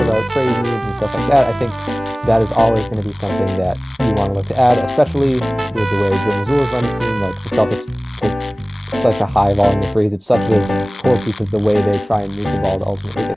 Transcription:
0.11 0.68 G1 medium
0.11 0.28 B4 medium
0.11 high conga soft
0.11 long guiro medium
0.30 0.62 A4 medium
0.47 0.71 D4 medium
0.47 0.71 G4 medium
0.47 0.71 B4 medium
0.47 high conga medium
0.47 short guiro medium
0.64 1.01 G4 medium
0.64 short guiro medium
0.82 1.10 B1 medium
0.82 high conga soft
0.82 long guiro medium
1.00 1.35 D4 medium
1.17 1.45 B1 medium
1.17 1.41 D4 medium
1.17 1.42 G4 medium
1.17 1.42 B4 medium
1.17 high conga medium
1.17 short guiro medium
1.35 1.72 E4 medium
1.35 short guiro medium
1.52 2.09 G1 medium
1.52 high conga soft
1.52 long guiro medium
1.71 2.76 D4 medium
1.87 2.12 D4 medium
1.87 2.12 G4 medium
1.87 2.12 B4 medium
1.87 high conga medium
1.87 short guiro medium
2.06 short guiro medium
2.23 2.51 B1 medium
2.23 high conga soft
2.23 long guiro medium
2.58 2.87 B1 medium
2.58 2.83 D4 medium
2.58 2.83 G4 medium
2.58 2.83 B4 medium
2.58 high conga medium
2.58 short guiro medium
2.76 short guiro medium
2.93 3.50 G1 medium
2.93 high conga soft
2.93 long guiro medium
3.29 3.54 C4 medium
3.29 3.54 E4 medium
3.29 3.54 A4 medium
3.29 high conga medium
3.29 short guiro medium
3.47 short guiro medium
3.64 3.92 C2 medium
3.64 high conga soft
3.64 long guiro medium
3.99 4.28 C2 medium
3.99 4.24 C4 medium
3.99 4.24 E4 medium
3.99 4.25 A4 medium
3.99 high conga medium
3.99 short guiro medium
4.17 short guiro medium
4.34 4.91 G1 medium
4.34 high conga soft
4.34 long guiro medium
4.70 4.95 C4 medium
4.70 4.95 E4 medium
4.70 4.95 G4 medium
4.70 high conga medium
4.70 short guiro medium
4.88 short guiro medium
5.05 5.20 E2 medium
5.05 high conga soft
5.05 long guiro medium
5.23 5.39 B1 medium
5.40 5.56 A1 medium
5.40 5.66 C4 medium
5.40 5.66 E4 medium
5.40 5.66 A4 medium
5.40 high conga medium
5.40 short guiro medium
5.58 5.74 G1 medium
5.58 5.66 A4 medium
5.58 short guiro medium
5.76 6.32 G1 medium
5.76 6.09 B4 medium
5.76 high conga soft
5.76 long guiro medium
6.11 6.36 B3 medium
6.11 6.36 D4 medium
6.11 6.36 G4 medium
6.11 6.44 B4 medium
6.11 high conga medium
6.11 short guiro medium
6.30 short guiro medium
6.46 6.75 B1 medium
6.46 6.79 A4 medium
6.46 high conga soft
6.46 long guiro medium
6.81 7.10 B1 medium
6.81 7.06 B3 medium
6.81 7.06 D4 medium
6.81 6.99 G4 medium
6.81 7.07 A4 medium
6.81 high conga medium
6.81 short guiro medium
7.00 7.33 B4 medium
7.00 short guiro medium
7.17 7.73 G1 medium
7.17 high conga soft
7.17 long guiro medium
7.52 7.77 B3 medium
7.52 7.77 D4 medium
7.52 7.77 F#4 medium
7.52 high conga medium
7.52 short guiro medium
7.71 short guiro medium
7.88 8.16 B1 medium
7.88 high conga soft
7.88 long guiro medium
8.22 8.51 B1 medium
8.22 8.47 B3 medium
8.22 8.47 D4 medium
8.22 8.47 G4 medium
8.22 high conga medium
8.22 short guiro medium
8.40 short guiro medium
8.58 9.14 G1 medium
8.58 high conga soft
8.58 long guiro medium
8.92 9.17 C4 medium
8.92 9.18 E4 medium
8.92 9.18 A4 medium
8.92 high conga medium
8.92 short guiro medium
9.11 short guiro medium
9.28 9.57 C2 medium
9.28 high conga soft
9.28 long guiro medium
9.63 9.92 C2 medium
9.63 9.88 C4 medium
9.63 9.88 E4 medium
9.63 9.88 A4 medium
9.63 high conga medium
9.63 short guiro medium
9.82 short guiro medium
10.33 10.47 G1 medium
10.33 10.45 B3 medium
10.33 10.45 D4 medium
10.33 10.45 G4 medium
10.33 low conga medium
10.33 long guiro medium
10.51 10.64 G1 medium
10.51 10.63 B3 medium
10.51 10.63 D4 medium
10.51 10.63 G4 medium
10.51 low conga medium
10.51 long guiro medium
10.69 10.82 G1 medium
10.69 10.80 B3 medium
10.69 10.81 D4 medium
10.69 10.81 G4 medium
10.69 low conga medium
10.69 long guiro medium
11.04 11.17 G1 medium
11.04 11.16 B3 medium
11.04 11.16 D4 medium
11.04 11.16 G4 medium
11.04 low conga medium
11.04 long guiro medium
11.39 11.96 G1 medium
11.39 high conga soft
11.39 long guiro medium
11.75 11.99 B3 medium
11.75 12.00 D4 medium
11.75 12.00 G4 medium
11.75 high conga medium
11.75 short guiro medium
11.93 short guiro medium
12.10 12.38 G1 medium
12.10 high conga soft
12.10 long guiro medium
12.44 12.73 D2 medium
12.44 12.70 B3 medium
12.44 12.70 D4 medium
12.44 12.70 G4 medium
12.44 high conga medium
12.44 short guiro medium
12.64 short guiro medium
12.80 13.34 G1 medium
12.80 high conga soft
12.80 long guiro medium
13.16 13.34 B3 medium
13.16 13.34 D4 medium
13.16 13.34 G4 medium
13.16 high conga medium
13.16 short guiro medium

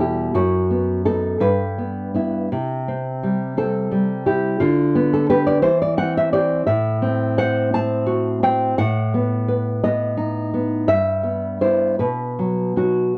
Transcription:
0.00 0.32 E2 medium
0.00 0.36 B2 medium
0.00 0.36 G3 soft
0.00 0.36 E4 soft
0.00 0.34 G4 medium
0.34 1.38 F#2 medium
0.34 1.03 F#4 medium
0.70 1.04 B3 medium
1.05 1.38 B3 soft
1.05 1.38 D#4 soft
1.05 1.40 A4 medium
1.40 2.47 G2 medium
1.40 2.47 B4 medium
1.78 2.13 B3 soft
2.14 2.47 B3 soft
2.14 2.48 E4 soft
2.52 4.57 C3 medium
2.88 3.56 C4 soft
3.23 3.90 G3 medium
3.57 4.59 C4 soft
3.57 4.24 A4 medium
3.91 4.60 G3 medium
4.26 4.61 E4 soft
4.26 4.60 G4 medium
4.60 5.61 D3 medium
4.60 5.10 F4 medium
4.95 5.29 B3 medium
5.13 5.29 A4 medium
5.30 5.61 B3 soft
5.30 5.60 G4 medium
5.30 5.46 B4 medium
5.47 5.62 D5 medium
5.62 6.62 E3 medium
5.62 5.80 C5 medium
5.82 5.97 D5 medium
5.97 6.32 C4 medium
5.97 6.15 F#5 medium
6.17 6.32 E5 medium
6.33 6.63 C4 soft
6.33 6.64 G4 medium
6.33 6.65 D5 medium
6.67 8.73 A2 medium
6.67 7.34 E5 medium
7.02 7.73 C4 medium
7.38 8.42 C5 medium
7.38 7.71 F#5 loud
7.74 8.42 C4 medium
7.74 8.39 A5 medium
8.06 8.76 F#4 medium
8.43 8.77 C4 medium
8.43 8.76 G5 medium
8.78 10.85 A2 medium
8.78 9.79 F#5 loud
9.14 9.83 B3 medium
9.48 10.53 B4 medium
9.84 10.52 B3 soft
9.84 10.50 D#5 medium
10.17 10.88 D#4 medium
10.54 10.89 B3 soft
10.88 11.96 G2 medium
10.88 11.58 E5 loud
11.23 11.60 B3 medium
11.61 11.95 B3 soft
11.61 11.96 E4 medium
11.61 11.98 C5 medium
11.99 13.14 B2 medium
11.99 12.74 B4 medium
12.39 12.75 F#3 soft
12.76 13.13 F#3 soft
12.76 13.13 D#4 soft
12.76 13.15 F#4 medium

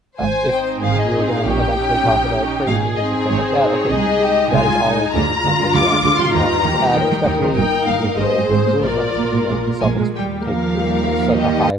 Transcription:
0.20 0.73 G#1 soft
0.20 0.73 G#2 soft
0.20 0.79 C5 soft
0.20 0.50 G#5 medium
0.51 1.12 C4 soft
0.51 1.12 D#4 soft
0.51 0.59 G5 soft
0.82 1.35 G#1 soft
0.82 1.34 G#2 soft
0.82 1.44 G#4 soft
0.82 0.98 F5 soft
0.98 1.29 D#5 soft
1.13 1.44 C4 soft
1.13 1.44 D#4 soft
1.28 1.44 F5 soft
1.44 1.97 A#1 soft
1.44 1.96 A#2 soft
1.44 1.75 C#4 soft
1.44 1.75 D#4 soft
1.44 2.66 G4 soft
1.44 2.68 G5 medium
1.76 2.36 C#4 soft
1.76 2.37 D#4 soft
2.06 2.58 A#1 soft
2.06 2.58 A#2 soft
2.38 2.68 C#4 soft
2.38 2.68 D#4 soft
2.66 3.20 G#1 soft
2.66 3.20 G#2 medium
2.66 3.89 G#4 medium
2.66 2.74 F5 medium
2.97 3.60 C4 soft
2.97 3.60 D#4 soft
2.97 3.05 D#5 soft
3.29 3.81 G#1 soft
3.29 3.81 G#2 soft
3.29 3.44 C#5 medium
3.44 3.75 C5 medium
3.61 3.91 C4 soft
3.61 3.90 D#4 soft
3.76 3.91 C#5 medium
3.90 4.44 C2 medium
3.90 4.44 C3 soft
3.90 4.21 G#3 soft
3.90 4.21 D#4 soft
3.90 4.22 G#4 soft
3.90 4.53 D#5 medium
4.21 4.83 G#3 soft
4.21 4.83 D#4 soft
4.21 4.53 G4 soft
4.53 5.05 C2 soft
4.53 5.05 C3 soft
4.53 4.84 F4 soft
4.53 5.13 G#5 medium
4.85 5.13 G#3 soft
4.85 5.14 D#4 soft
4.85 5.15 D#4 soft
5.14 5.21 D2 medium
5.14 5.21 D3 soft
5.14 5.20 G#3 medium
5.14 5.24 D4 soft
5.14 6.92 F4 medium
5.14 5.73 A#5 medium
5.44 5.51 D2 soft
5.44 5.50 D3 soft
5.44 5.51 G#3 soft
5.44 6.34 F4 soft
5.59 5.65 D3 medium
5.59 5.67 G#3 soft
5.74 5.81 D2 soft
5.74 5.80 D3 soft
5.74 5.81 G3 soft
5.74 6.19 D6 medium
5.89 5.95 D3 soft
5.89 5.97 G#3 soft
6.04 6.10 D2 medium
6.04 6.10 D3 medium
6.04 6.10 G#3 medium
6.18 6.25 D3 soft
6.18 6.26 G3 soft
6.18 6.34 C6 medium
6.34 6.40 D#2 medium
6.34 6.40 D#3 medium
6.34 6.41 G3 soft
6.34 6.65 D#4 soft
6.34 6.94 A#5 medium
6.64 6.71 D#2 soft
6.64 6.70 D#3 soft
6.64 6.71 G3 soft
6.64 6.96 G4 soft
6.79 6.86 D#3 soft
6.79 6.87 G3 soft
6.95 7.02 D#2 soft
6.95 7.01 D#3 soft
6.95 7.02 F3 soft
6.95 8.19 D#4 soft
6.95 7.24 A#4 soft
6.95 7.26 G5 medium
7.10 7.16 D#3 soft
7.10 7.17 G3 soft
7.25 7.32 D#2 soft
7.25 7.31 D#3 soft
7.25 7.32 G3 soft
7.25 8.17 A#4 soft
7.41 7.47 D#3 soft
7.41 7.48 F3 soft
7.55 7.62 G1 soft
7.55 7.62 G2 soft
7.55 7.63 A#3 medium
7.55 7.85 G5 medium
7.86 7.93 G1 soft
7.86 7.94 G2 soft
7.86 7.94 A#3 soft
7.86 8.19 F5 soft
8.03 8.09 G2 soft
8.03 8.09 A#3 soft
8.18 8.24 G#1 soft
8.18 8.25 G#2 soft
8.18 8.25 A#3 soft
8.18 8.84 G#4 soft
8.18 8.84 C5 soft
8.18 8.50 D#5 soft
8.34 8.41 G#2 soft
8.34 8.41 C4 soft
8.49 8.57 G#1 soft
8.49 8.57 G#2 soft
8.49 8.57 C4 soft
8.49 8.83 C5 soft
8.67 8.74 G#2 soft
8.67 8.74 A#3 soft
8.82 8.90 A#1 soft
8.82 8.90 A#2 soft
8.82 8.90 A#3 soft
8.82 9.95 F4 soft
8.82 9.81 A#4 soft
8.82 9.50 D5 soft
9.17 9.23 A#1 soft
9.17 9.24 A#2 soft
9.17 9.24 A#3 soft
9.33 9.40 A#2 soft
9.33 9.41 A#3 soft
9.50 9.57 A#1 soft
9.50 9.57 A#2 soft
9.50 9.57 G#3 soft
9.67 9.74 A#2 soft
9.67 9.73 A#3 soft
9.81 9.90 A#1 soft
9.81 9.90 A#2 soft
9.81 10.13 G#3 soft
9.81 9.90 A#3 soft
9.81 9.89 G#5 soft
9.99 10.06 A#2 soft
9.99 10.05 G#3 soft
10.15 11.70 D#2 soft
10.15 10.44 G3 soft
10.15 10.46 G3 soft
10.15 10.44 G4 soft
10.15 10.24 G5 soft
10.44 11.37 F3 soft
10.44 10.78 A#3 soft
10.44 10.77 A#4 soft
10.44 11.36 F5 soft
10.77 11.08 G3 soft
10.77 11.08 G4 soft
10.77 11.35 A#4 soft
11.07 11.38 A#3 soft
11.07 11.38 A#4 soft
11.37 11.70 D#3 soft
11.37 11.66 G3 soft
11.37 11.68 G4 soft
11.37 11.66 G4 soft
11.37 11.70 D#5 medium

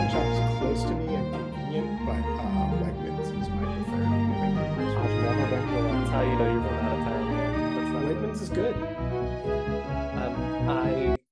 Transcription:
0.00 0.11 F5 medium
0.00 0.11 G#5 loud
0.10 0.54 A#1 medium
0.10 0.54 A#2 medium
0.10 0.20 D#4 medium
0.10 0.21 F4 medium
0.10 0.82 A#4 medium
0.10 0.82 F5 medium
0.35 0.43 D#4 soft
0.35 0.44 F4 soft
0.59 1.03 A#1 medium
0.59 1.02 A#2 medium
0.59 0.68 D4 soft
0.59 0.69 F4 soft
0.84 0.93 D4 soft
0.84 0.92 F4 soft
1.07 1.47 D#2 soft
1.07 1.16 G3 medium
1.07 1.52 C5 medium
1.07 1.15 G5 medium
1.31 1.54 F3 medium
1.31 1.40 D#4 soft
1.31 1.40 G4 soft
1.31 1.40 F5 medium
1.54 1.94 D2 soft
1.54 1.78 G3 medium
1.54 2.01 A#4 soft
1.54 1.77 G5 soft
1.77 2.01 G#3 medium
1.77 1.86 F4 soft
1.77 1.87 A#4 soft
1.77 2.01 G#5 medium
2.01 2.40 D2 medium
2.01 2.48 A#3 medium
2.01 2.95 F4 medium
2.01 2.47 A#5 medium
2.25 2.33 G#4 soft
2.25 2.33 A#4 soft
2.47 2.87 D2 medium
2.47 2.71 G3 medium
2.47 2.71 G5 medium
2.71 2.95 F3 medium
2.71 2.79 G#4 soft
2.71 2.79 A#4 soft
2.71 2.80 F5 soft
2.94 3.34 D#2 medium
2.94 3.63 G3 medium
2.94 3.85 G4 medium
2.94 3.64 G5 medium
3.17 3.25 G4 soft
3.17 3.25 A#4 soft
3.42 3.80 F1 medium
3.63 3.87 G#3 medium
3.63 3.71 G#4 soft
3.63 3.71 D5 medium
3.63 3.87 G#5 medium
3.86 4.25 G1 medium
3.86 4.32 A#3 medium
3.86 4.31 G4 medium
3.86 4.31 A#5 medium
4.09 4.17 G4 soft
4.09 4.17 D#5 soft
4.32 4.70 G1 medium
4.32 4.55 G3 medium
4.32 4.76 A#4 medium
4.32 4.54 G5 medium
4.55 4.78 D#3 medium
4.55 4.62 G4 soft
4.55 4.62 D#5 soft
4.55 4.77 D#5 medium
4.77 5.64 G#1 medium
4.77 4.85 C4 medium
4.77 4.98 G#4 medium
4.77 5.68 G#4 medium
4.77 4.98 C5 medium
4.77 4.87 C6 medium
5.00 5.66 D#4 medium
5.00 5.23 F4 soft
5.00 5.22 G#4 soft
5.00 5.67 D#6 medium
5.22 5.45 G#4 medium
5.22 5.45 C5 medium
5.46 5.68 F4 soft
5.46 5.68 G#4 soft
5.67 6.59 A#1 medium
5.67 5.90 D4 medium
5.67 5.89 D4 medium
5.67 6.12 G4 medium
5.67 5.89 D5 medium
5.67 5.90 D6 medium
5.91 5.99 C4 medium
5.91 6.13 F4 soft
5.91 6.13 F5 soft
5.91 6.13 C6 medium
6.13 6.58 A#3 medium
6.13 6.37 D4 soft
6.13 6.59 F4 medium
6.13 6.37 D5 soft
6.13 6.58 A#5 medium
6.36 6.60 F4 soft
6.36 6.60 F5 soft
6.59 7.03 D#2 medium
6.59 7.29 A#3 medium
6.59 7.03 G4 medium
6.59 7.54 G4 medium
6.59 7.03 D#5 medium
6.59 7.28 A#5 medium
7.07 7.54 A#1 medium
7.07 7.55 G#4 medium
7.07 7.55 D5 soft
7.30 7.54 D4 medium
7.30 7.55 D6 medium
7.54 8.30 D#2 medium
7.54 8.03 D#4 medium
7.54 8.28 G4 soft
7.54 8.27 G4 soft
7.54 8.30 D#5 soft
7.54 8.02 D#6 medium
8.49 8.59 G#1 soft
8.49 8.58 G#2 soft
8.49 8.80 D#4 medium
8.49 8.72 B4 soft
8.49 8.71 D#5 soft
8.73 8.83 G#1 soft
8.73 8.81 G#2 soft
8.73 8.96 B4 soft
8.73 8.96 D#5 soft
8.81 9.13 E4 medium
8.97 9.07 B1 soft
8.97 9.06 B2 soft
8.97 9.20 B4 soft
8.97 9.21 D#5 soft
8.97 10.79 G#5 medium
9.12 9.20 F#4 medium
9.20 9.30 B1 soft
9.20 9.28 B2 soft
9.20 9.44 B4 soft
9.20 9.44 D#5 soft
9.44 9.53 C#2 soft
9.44 9.52 C#3 soft
9.44 9.89 G#4 medium
9.44 9.67 B4 soft
9.44 9.67 E5 soft
9.67 9.76 C#2 soft
9.67 9.75 C#3 soft
9.67 9.89 B4 soft
9.67 9.89 E5 soft
9.89 9.98 C#2 soft
9.89 9.98 C#3 soft
9.89 10.35 C#4 medium
9.89 10.13 B4 soft
9.89 10.13 E5 soft
10.13 10.21 C#2 soft
10.13 10.21 C#3 soft
10.13 10.36 B4 soft
10.13 10.37 E5 soft
10.35 10.45 B1 soft
10.35 10.44 B2 soft
10.35 10.67 D#4 medium
10.35 10.60 B4 soft
10.35 10.60 G#5 soft
10.60 10.68 B1 soft
10.60 10.68 B2 soft
10.60 10.83 B4 soft
10.60 10.83 G#5 soft
10.67 10.98 E4 medium
10.82 10.91 C#2 medium
10.82 10.90 C#3 medium
10.82 11.16 E5 soft
10.82 11.04 E5 soft
10.82 11.04 G#5 soft
10.98 11.16 F#4 medium
11.05 11.14 C#2 soft
11.05 11.13 C#3 soft
11.05 11.16 E5 soft
11.05 11.16 G#5 soft

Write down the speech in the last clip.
and Shop is close to me and convenient, but uh, Wegmans is my preferred New England grocery. I've chain. never been to a Wegmans. That's how you know you're from out of town. Yeah, that's not. Wegmans is good. Um, I